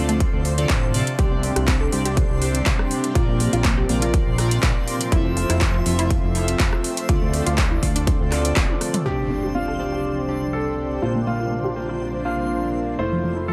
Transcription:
Already playing: D2 C3 D3 F3 A3 C4 D4 F4 A4 C5 D5 C6
0.09 A3, closed hi-hat
0.20 kick, closed hi-hat
0.33 D2
0.45 open hi-hat
0.58 D3 C4 F4 A4 D5, closed hi-hat
0.69 A1, kick, clap, closed hi-hat
0.94 C3 C4 F4 A4 D5, open hi-hat
1.07 closed hi-hat
1.19 C2 C3 D3 G3 C4 D4 G4 D5, kick, closed hi-hat
1.32 C4
1.43 C4, open hi-hat
1.56 C2 G4, cross-stick, closed hi-hat
1.68 C4, kick, clap, closed hi-hat
1.81 A4
1.92 C2 C3 C4 D4 G4 D5, open hi-hat
2.05 G4, closed hi-hat
2.17 kick, closed hi-hat
2.30 C2
2.42 C3 C4 D4 G4 D5, open hi-hat
2.55 closed hi-hat
2.66 C2, kick, clap, closed hi-hat
2.79 cross-stick
2.91 open hi-hat
3.04 closed hi-hat
3.15 A#1 A#2 F3 A#3 C4 F4 A#4 D5, kick, closed hi-hat
3.28 A#3
3.40 A#3, open hi-hat
3.53 A#1 F4, closed hi-hat
3.65 A#3, kick, clap, closed hi-hat
3.78 G4
3.89 A#1 A#2 A#3 C4 F4 A#4 D5, open hi-hat
4.02 F4, closed hi-hat
4.14 kick, closed hi-hat
4.27 A#1
4.38 A#2 C4 F4 A#4 D5, cross-stick, open hi-hat
4.51 closed hi-hat
4.63 A#1, kick, clap, closed hi-hat
4.88 open hi-hat
5.01 closed hi-hat
5.12 F1 F3 A3 C4 E4 F4 A4 E5, kick, closed hi-hat
5.25 F3
5.37 F3, open hi-hat
5.50 F1 E4, cross-stick, closed hi-hat
5.61 F3, kick, clap, closed hi-hat
5.74 F4
5.86 F1 F3 C4 F4 A4 E5, open hi-hat
5.99 E4, closed hi-hat
6.10 kick, closed hi-hat
6.23 F1
6.35 F3 C4 F4 A4 E5, open hi-hat
6.48 closed hi-hat
6.60 F1, kick, clap, closed hi-hat
6.73 cross-stick
6.84 open hi-hat
6.97 closed hi-hat
7.09 D2 C3 D3 F3 C4 D4 F4 D5, kick, closed hi-hat
7.22 A3
7.34 A3, open hi-hat
7.46 D2 F4, closed hi-hat
7.58 A3, kick, clap, closed hi-hat
7.71 E4
7.83 D2 D3 A3 C4 F4 A4 D5, kick, open hi-hat
7.96 D4, closed hi-hat
8.07 kick, closed hi-hat
8.20 D2
8.32 D3 C4 F4 A4 D5, cross-stick, clap, open hi-hat
8.45 closed hi-hat
8.56 D1, kick, clap, closed hi-hat, high tom
8.70 high tom
8.81 cross-stick, open hi-hat
8.94 closed hi-hat, mid tom
9.06 C2 C3 D3 G3 C4 D4 G4 C5 D5 C6, impact
9.19 C4
9.30 C4
9.43 G4
9.55 C4 F4
9.68 A4
9.79 C3 C4 D4 G4 D5
9.92 G4
10.28 C3 C4 D4 G4 D5
10.53 A4
11.02 A#1 A#2 F3 A#3 D4 F4 C5
11.15 A#3
11.27 A#3 F4
11.40 F4
11.52 A#3
11.64 G4
11.76 A#2 A#3 D4 F4 C5
11.89 F4
12.25 A#2 A#3 D4 F4 C5
12.99 F1 A3 E4 F4 C5 E5
13.12 F3
13.24 F3
13.37 E4
13.48 F3 A4

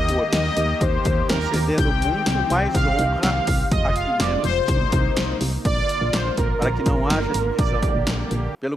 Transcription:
Already playing: D#2 D#3 A#3 G4 D#5
0.09 closed hi-hat
0.33 D#2 D#5, snare, closed hi-hat
0.57 D#2, closed hi-hat
0.81 D#2 C5, kick, closed hi-hat
1.05 D#2, kick, closed hi-hat
1.29 D#2 A#4, snare, closed hi-hat
1.54 D#2, open hi-hat
1.78 C2 C4 G5, kick, closed hi-hat
2.02 closed hi-hat
2.26 C2, snare, closed hi-hat
2.50 C2, closed hi-hat
2.75 C2 F5, kick, closed hi-hat
2.99 C2, closed hi-hat
3.23 C2 F5, snare, closed hi-hat
3.47 C2, kick, open hi-hat
3.71 F1 C3 G#3 F4 D#5, kick, closed hi-hat
3.96 F5, closed hi-hat
4.20 F1 D5, snare, closed hi-hat
4.44 F1 C5, closed hi-hat
4.68 C2 A#3 D#4, kick, closed hi-hat
4.92 C2, kick, closed hi-hat
5.17 C2, snare, closed hi-hat
5.41 C2, open hi-hat
5.65 A#1 D3 A#3 F4 D5, kick, closed hi-hat
5.89 closed hi-hat
6.01 A#1
6.13 A#1 C5, snare, closed hi-hat
6.37 A#1 A#4, kick, closed hi-hat
6.62 A#1 A#4, closed hi-hat
6.86 A#1, kick, closed hi-hat
7.10 G1, snare, closed hi-hat
7.34 G#1, closed hi-hat
7.59 A#1 G4 D5, kick, closed hi-hat
7.82 kick, closed hi-hat
7.95 A#1
8.07 A#1, snare, closed hi-hat
8.31 A#1, closed hi-hat

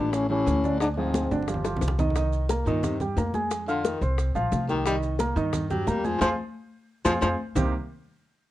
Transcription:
Already playing: A1 A#2 E3 D4 E4 G4
0.12 A2 C#4, high bongo, high conga, maracas
0.29 A2 E3 C#4 E4 G4, high conga
0.46 D2, high bongo, low bongo, high conga, maracas
0.64 D3 D4 D5, high bongo, high conga, maracas
0.80 G#2 D4, high bongo, high conga, maracas
0.97 G#2 F3 C4 F4 G#4, high bongo, high conga
1.14 high bongo, high conga, maracas
1.31 G1 D3 D4 D5, high bongo, high conga, maracas
1.43 high conga
1.48 F3 F4 G4, high bongo, maracas
1.54 low conga
1.65 F3 F4 G4, high bongo, maracas
1.77 low conga
1.81 C2, low bongo, maracas
1.88 low conga
1.99 D#3 D#4 D#5, low bongo, low conga, maracas
2.10 low conga
2.16 D#3 D#4 D#5, high bongo, high conga, maracas
2.32 high conga, maracas
2.49 A#3 A#4 A#5, high bongo, high conga, maracas
2.66 G2 A#2 D#3 D#4 D#5, high bongo, high conga, maracas
2.83 C3, high bongo, high conga, low conga, maracas
3.00 G3 G4 G5, high bongo, high conga, low conga, maracas
3.16 F2 A#3 A#4 A#5, high bongo, low bongo, high conga, maracas
3.34 G#3 G#4 G#5, high bongo, high conga, maracas
3.51 high bongo, high conga, maracas
3.68 D3 F4 F5 F6, high conga, maracas
3.85 D#3, high bongo, high conga, maracas
4.01 C2 C4 C5 C6, high bongo, high conga, maracas
4.18 high bongo, high conga, maracas
4.35 A#1 F3 F4 F5, high bongo, high conga, maracas
4.52 C2, high bongo, low bongo, high conga, maracas
4.69 D#3 G3 G4 G5, high bongo, high conga, maracas
4.86 D#3 G3 D#4 D#5, high bongo, high conga, maracas
5.03 high conga, maracas
5.19 A#3 A#4 A#5, high bongo, high conga, maracas
5.36 G2 D#3 D#4 D#5, high bongo, high conga, maracas
5.53 high bongo, high conga, low conga, maracas
5.70 F#3 G3 G4 G5, high bongo, high conga, low conga, maracas
5.87 F2 G3 A#3 A#4 A#5, high bongo, low bongo, high conga, maracas
6.04 F3 G#3 G#4 G#5, high bongo, high conga, maracas
6.21 F2 F3 F4 G#4 C5, low bongo, high conga, maracas
7.05 F2 F3 F4 G#4 C5, low bongo, high conga, maracas
7.21 F2 F3 F4 G#4 C5, low bongo, high conga, maracas
7.55 C2 C3 G3 A#3 C4 D#4 G4, low bongo, low conga, maracas

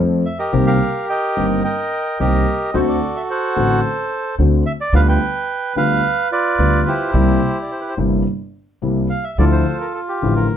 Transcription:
Already playing: F2 F3 A3 C4
0.00 A4
0.26 E5
0.39 G4 A#4 D#5
0.53 C2 C3 D#3 A#3 C4 G4
0.67 A#4 F5
1.09 A#4 D#5 G5
1.37 G1 G2 D#3 A#3 C4 G4
1.64 A#4 D#5 G5
2.20 C2 C3 D#3 A#3 C4 G4 A#4 D#5
2.74 D2 D3 A3 C4 F#4 A4 C5
2.88 D5
3.16 E5
3.30 A4 C5 F#5
3.56 A1 A2 D3 A3 C4 F#4
4.39 D2 D3 A3 C4 F#4
4.66 E5
4.81 D5
4.93 D2 D3 G3 B3 F4 B4 F5
5.09 B4 G5
5.75 D2 D3 G3 B3 F4 B4 F5
6.32 F4 B4 D5
6.59 D2 D3 G3 B3 F4
6.87 E4 G4 C5
7.14 C2 C3 G3 A#3 E4
7.62 D5
7.72 C5
7.80 B4
7.89 C5
7.97 G1 G2 C3 G3 A#3 E4
8.82 C2 C3 G3 A#3 E4
9.10 F5
9.24 E5
9.38 D2 D3 F3 A3 E4 F4 A4 D5
9.52 C5
9.80 A#4
9.94 A4
10.08 G4
10.22 A1 A2 D3 F3 A3 E4
10.36 A#4

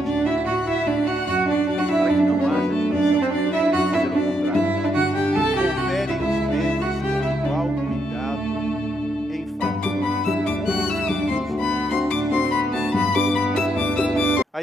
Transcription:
Already playing: D2 F#4
0.04 A2 D4 D5
0.25 E4 F#4 E5
0.45 A2 F#4 F#5
0.66 E4 F#4 E5
0.86 A2 D4 D5
1.06 F#4 F#5
1.26 F#2 F#4 F#5
1.48 D4 D5
1.68 F#3 D4 D5
1.78 F#4 F#5
1.88 D4 E4 E5
2.09 F#2 D4 D5
2.32 A3
2.40 C#4 C#5
2.51 F#3 B3 B4
2.71 A3 D4 A4
2.91 F#2 D4 D5
3.13 D4
3.21 C4 C5
3.30 F#3 D4 D5
3.52 D4 E4 E5
3.73 F#2 F#4 F#5
3.93 C4 E4 E5
4.14 F#3 D4 D5
4.34 D4
4.44 D4 D5
4.53 G2 E4 E5
4.76 D4
4.84 D4 D5
4.94 D3 F#4 F#5
5.14 D4 G4 G5
5.35 C2 A4 A5
5.56 E4 G4 G5
5.77 C3 F#4 F#5
5.98 E4
6.07 E4 E5
6.18 C#2 E4 E5
6.40 E4
6.50 D4 D5
6.59 C#3 E4 E5
6.81 E4 F#4 F#5
7.02 C#3 G4 G5
7.22 E4 E5
7.44 C#3 D4 D5
7.66 E4
7.77 C#4 C#5
7.88 D2 A3 A4
8.09 D4
8.31 A2
8.53 D4
8.75 A2
8.97 D4
9.19 A2
9.41 D4
9.61 G2 B3 B5
9.82 G3 D4 G4 D6
10.03 B3 B5
10.25 G3 D4 E4 G4 E6
10.46 D2 D4 D6
10.67 G3 D4 F#4 G4 F#6
10.89 E4 E6
11.08 G3 D4 G4 D6
11.28 D2 C4 C6
11.49 A3 D4 F#4
11.59 B3 B5
11.90 A3 C4 D4 F#4 C6
12.10 A2 D4 D6
12.31 A3 C4 D4 F#4 C6
12.51 B3 B5
12.73 A3 D4 F#4 A5
12.93 G2 B3 B5
13.15 B3 D4 G4 D6
13.35 B3 B5
13.55 B3 D4 E4 G4 E6
13.76 D2 D4 D6
13.96 B3 D4 E4 G4 E6
14.16 D4 D6
14.37 B3 C4 D4 G4 C6

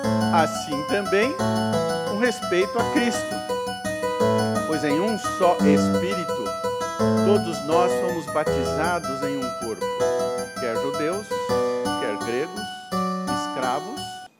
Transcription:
0.04 A2 C5
0.21 F#5
0.38 E5
0.55 F#5
0.72 C5
0.89 F#5
1.06 E5
1.22 C5
1.39 A2 F#4
1.56 F#5
1.73 E3 E5
1.89 F#5
2.07 C5
2.25 F#5
2.42 E5
2.62 C5
2.79 B2 B4
2.96 F#5
3.13 D#4 D#5
3.31 F#5
3.49 B4
3.67 F#5
3.85 D#4 D#5
4.03 B4
4.20 A2 B4
4.38 F#5
4.55 D#4 D#5
4.72 F#5
4.90 B4
5.08 F#5
5.24 D#4 D#5
5.42 B4
5.59 G2 B4
5.77 E5
5.94 B4
6.11 E5
6.29 B4
6.46 E5
6.64 B4
6.81 E4
6.99 A2 C5
7.17 E5
7.35 F#5
7.53 E5
7.71 B2 B4
7.90 D#5
8.09 A5
8.28 D#5
8.47 E2 B4
8.66 E5
8.84 G5
9.04 E5
9.22 B4
9.42 E5
9.62 G5
9.81 B4
10.00 B2 E4
10.19 E5
10.38 G5
10.57 E5
10.75 B4
10.94 E5
11.13 G5
11.31 B4
11.49 B2 D5
11.85 D4 F#5
12.21 F#4
12.57 F#5
12.92 F#3 D5
13.27 D4 F#5
13.62 F#4
13.97 F#5

